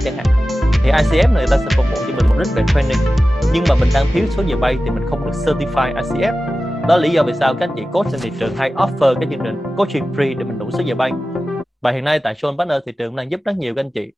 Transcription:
Already playing: analog synth pad C3 F3 A3 F4 G4, synth arpeggio sound D4
0.01 open hi-hat
0.25 analog synth bass A1, analog synth pad G3 E4, synth arpeggio sound G4, analog synth lead C5, kick
0.38 synth arpeggio sound A3
0.49 synth arpeggio sound A3, open hi-hat
0.62 analog synth bass A1, synth arpeggio sound E4
0.74 synth arpeggio sound A3, analog synth lead D5, kick, clap
0.86 synth arpeggio sound A3
0.98 analog synth bass A1, synth arpeggio sound A3, open hi-hat
1.11 synth arpeggio sound E4
1.23 analog synth lead E5, kick
1.47 analog synth bass G1, open hi-hat
1.71 analog synth lead D5, kick, clap
1.84 analog synth bass A1
1.96 open hi-hat
2.20 analog synth bass A1, synth arpeggio sound E4, analog synth lead C5, kick
2.33 synth arpeggio sound A3
2.44 synth arpeggio sound A3, analog synth lead A4, open hi-hat
2.57 analog synth bass A1, synth arpeggio sound E4
2.69 synth arpeggio sound A3, analog synth lead C5, kick, clap
2.82 synth arpeggio sound A3, open hi-hat
2.93 analog synth bass A1, synth arpeggio sound A3, clap, open hi-hat
3.06 synth arpeggio sound A4
3.18 analog synth lead D5, kick
3.42 analog synth bass A1, analog synth lead C5, open hi-hat
3.66 kick, clap
3.79 analog synth bass A1, kick
3.91 open hi-hat
4.15 synth pluck A#2 F3 A#3 D4 F4, analog synth pad D3 F3 A#3 F4 A#4, analog synth lead A#4, impact
4.52 synth pluck A#2 F3 A#3 D4 G4
4.88 synth pluck A#2 F3 A#3 D4 F4
5.13 analog synth lead D5
5.25 synth pluck A#2 F3 A#3 D4 F4
5.50 synth pluck A#2 F3 A#3 D4 F4
5.74 synth pluck A#2 F3 A#3 D4 F4
6.10 synth pluck A#2 F3 A#3 D4 F4, analog synth pad F4, analog synth lead F5
6.47 synth pluck A#2 F3 A#3 D4 G4
6.59 analog synth lead E5
6.83 synth pluck A#2 F3 A#3 D4 F4
7.21 synth pluck A#2 F3 A#3 D4 F4
7.45 synth pluck A#2 F3 A#3 D4 F4
7.69 synth pluck A#2 F3 A#3 D4 F4
8.05 synth pluck C3 F3 G3 C4 F4, analog synth pad C3 G3 F4 G4
8.43 synth pluck C3 F3 G3 C4 G4
8.79 synth pluck C3 F3 G3 C4 F4
9.16 synth pluck C3 F3 G3 C4 E4
9.40 synth pluck C3 F3 G3 C4 F4
9.64 synth pluck C3 F3 G3 C4 F4
10.01 synth pluck C3 F3 G3 C4 F4, analog synth pad E4
10.38 synth pluck C3 F3 G3 C4 G4
10.74 synth pluck C3 F3 G3 C4 F4
11.11 synth pluck C3 F3 G3 C4 E4
11.35 synth pluck C3 F3 G3 C4 F4
11.47 analog synth lead G4
11.60 synth pluck C3 F3 G3 C4 F4

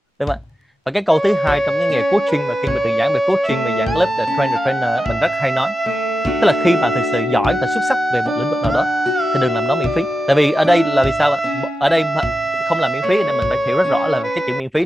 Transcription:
0.27 kick
1.09 harmonica C#5
1.47 steel-string acoustic guitar A2, kick
1.90 steel-string acoustic guitar C#4
2.30 harmonica B4
2.67 steel-string acoustic guitar A2, harmonica C#5, kick
3.47 steel-string acoustic guitar A3, harmonica E5
3.86 steel-string acoustic guitar A2, harmonica A5, kick
4.27 steel-string acoustic guitar C#4
4.58 harmonica F5
4.69 harmonica F#5
4.99 harmonica D#5
5.06 steel-string acoustic guitar A2, harmonica E5, kick
5.86 steel-string acoustic guitar A3, harmonica E5
6.25 steel-string acoustic guitar D3 A3 D4 F#4, kick
6.66 steel-string acoustic guitar F#4
7.45 steel-string acoustic guitar D3, harmonica F#5, kick
8.26 steel-string acoustic guitar D4, harmonica D5
8.64 steel-string acoustic guitar D3, harmonica F#5, kick
9.06 steel-string acoustic guitar F#4
9.22 harmonica E5
9.49 harmonica E5
9.84 steel-string acoustic guitar D3, harmonica D5, kick
10.65 steel-string acoustic guitar D4, harmonica E5
11.03 steel-string acoustic guitar A2, kick
11.44 steel-string acoustic guitar C#4
11.86 harmonica E5
12.23 steel-string acoustic guitar A2, kick
13.04 steel-string acoustic guitar A3, harmonica C#5
13.42 steel-string acoustic guitar A2, kick
13.84 steel-string acoustic guitar C#4
14.23 harmonica B4

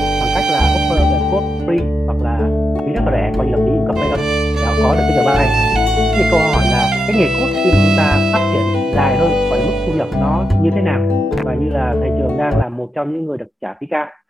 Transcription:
Already playing: upright bass G1, steel-string acoustic guitar G2 B3 D4 G4, fiddle G5
0.01 steel-string acoustic guitar D3
0.40 steel-string acoustic guitar D4
0.60 upright bass D2, steel-string acoustic guitar G2
0.97 upright bass D2, steel-string acoustic guitar G4
1.20 steel-string acoustic guitar D3
1.60 steel-string acoustic guitar D4
1.78 upright bass D2, steel-string acoustic guitar D3
2.19 steel-string acoustic guitar D4
2.39 steel-string acoustic guitar A3
2.75 steel-string acoustic guitar F#4
2.96 upright bass A1, steel-string acoustic guitar A2
3.34 upright bass A1, steel-string acoustic guitar F#4
3.56 steel-string acoustic guitar A3
3.92 upright bass E2, steel-string acoustic guitar F#4, fiddle C5
4.05 upright bass D2
4.15 upright bass D2, steel-string acoustic guitar D3, fiddle D5
4.56 steel-string acoustic guitar D4, fiddle D5
4.77 steel-string acoustic guitar A3
4.94 fiddle F#5
5.17 steel-string acoustic guitar F#4
5.34 upright bass A1, steel-string acoustic guitar A2, fiddle A5
5.72 upright bass A1, fiddle F#5
5.76 steel-string acoustic guitar E4
5.86 steel-string acoustic guitar F#4
5.97 steel-string acoustic guitar A3
6.14 fiddle F5
6.35 steel-string acoustic guitar F#4
6.53 upright bass C2, steel-string acoustic guitar C3, fiddle G5
6.92 steel-string acoustic guitar G3, fiddle F5
7.13 steel-string acoustic guitar E3, fiddle E5
7.52 steel-string acoustic guitar C4, fiddle E5
7.72 upright bass G2
7.77 steel-string acoustic guitar G2
8.11 upright bass G2
8.15 steel-string acoustic guitar E4
8.34 steel-string acoustic guitar E3, fiddle C5
8.74 steel-string acoustic guitar C4, fiddle B4
8.93 upright bass G1, steel-string acoustic guitar G2 D3 B3 D4 G4
9.32 steel-string acoustic guitar B3
9.52 steel-string acoustic guitar A2
9.89 steel-string acoustic guitar B2
10.12 upright bass C2, steel-string acoustic guitar C3
10.50 upright bass G2, steel-string acoustic guitar G3
10.71 steel-string acoustic guitar E3
11.10 steel-string acoustic guitar C4
11.31 upright bass D2, steel-string acoustic guitar D3
11.71 steel-string acoustic guitar D4
11.93 steel-string acoustic guitar A3
12.29 steel-string acoustic guitar F#4
12.50 upright bass A1, steel-string acoustic guitar A2

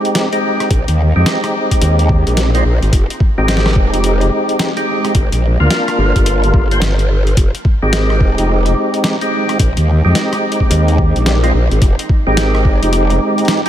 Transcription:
Already playing: tonewheel organ G#3 C4 D#4 G4, ambient pad G#3 D#4
0.05 closed hi-hat
0.15 snare, closed hi-hat
0.33 tonewheel organ G#3 C4 D#4 G4, closed hi-hat
0.60 cross-stick, closed hi-hat
0.71 wobble bass A#1, kick, closed hi-hat
0.88 wobble bass D#2, closed hi-hat
1.05 ambient pad A#4
1.16 wobble bass F2, tonewheel organ G#3 C4 D#4 G4
1.26 snare, closed hi-hat
1.44 cross-stick, closed hi-hat
1.71 kick, closed hi-hat
1.82 wobble bass D#2, closed hi-hat
1.99 closed hi-hat
2.09 kick
2.27 wobble bass A#1, closed hi-hat
2.37 snare, closed hi-hat
2.55 tonewheel organ G#3 C4 D#4 F4, closed hi-hat
2.65 wobble bass A#1
2.82 wobble bass G#1, closed hi-hat
2.93 wobble bass F1, kick, closed hi-hat
3.10 closed hi-hat
3.20 ambient pad G#3, kick
3.38 wobble bass G#1, tonewheel organ G#3 C4 D#4 G4
3.47 ambient pad G5, snare, closed hi-hat
3.57 snare
3.66 cross-stick, snare
3.71 snare
3.76 kick
3.93 wobble bass F1, closed hi-hat
4.04 closed hi-hat
4.21 closed hi-hat
4.49 closed hi-hat
4.59 snare, closed hi-hat
4.77 tonewheel organ G#3 C4 D#4 G4, closed hi-hat
5.05 cross-stick, closed hi-hat
5.15 wobble bass G1, ambient pad F4, kick, closed hi-hat
5.32 wobble bass A#1, closed hi-hat
5.60 wobble bass D2, tonewheel organ A#3 D4 F4 A#4
5.71 snare, closed hi-hat
5.88 cross-stick, closed hi-hat
5.98 wobble bass G1
6.16 wobble bass G1, ambient pad A#4, kick, closed hi-hat
6.26 closed hi-hat
6.44 closed hi-hat
6.54 wobble bass G1, kick
6.71 tonewheel organ A#3 D4 F4 C5, closed hi-hat
6.82 snare, closed hi-hat
6.99 closed hi-hat
7.27 closed hi-hat
7.37 wobble bass F1, ambient pad D#4, kick, closed hi-hat
7.55 closed hi-hat
7.65 kick
7.82 wobble bass G#1, tonewheel organ G#3 C4 D#4 G4, ambient pad G#3
7.93 snare, closed hi-hat
8.10 cross-stick
8.20 kick
8.38 wobble bass F1, closed hi-hat
8.66 closed hi-hat
8.94 closed hi-hat
9.04 snare, closed hi-hat
9.21 tonewheel organ G#3 C4 D#4 G4, closed hi-hat
9.49 cross-stick, closed hi-hat
9.59 wobble bass A#1, kick, closed hi-hat
9.77 wobble bass D#2, closed hi-hat
10.05 wobble bass F2, tonewheel organ G#3 C4 D#4 G4
10.15 snare, closed hi-hat
10.33 cross-stick, closed hi-hat
10.52 closed hi-hat
10.60 ambient pad A#4, kick
10.70 wobble bass D#2, closed hi-hat
10.88 closed hi-hat
10.98 kick
11.16 wobble bass A#1, closed hi-hat
11.26 snare, closed hi-hat
11.43 tonewheel organ G#3 C4 D#4 F4, closed hi-hat
11.54 wobble bass A#1
11.71 wobble bass G#1, closed hi-hat
11.82 wobble bass F1, kick, closed hi-hat
11.99 ambient pad G#3, closed hi-hat
12.09 kick
12.27 wobble bass G#1, tonewheel organ G#3 C4 D#4 G4
12.37 snare, closed hi-hat
12.55 cross-stick
12.64 wobble bass G1, kick
12.83 wobble bass F1, ambient pad G5, closed hi-hat
12.93 closed hi-hat
13.10 closed hi-hat
13.38 closed hi-hat
13.45 snare, closed hi-hat
13.48 closed hi-hat
13.58 closed hi-hat

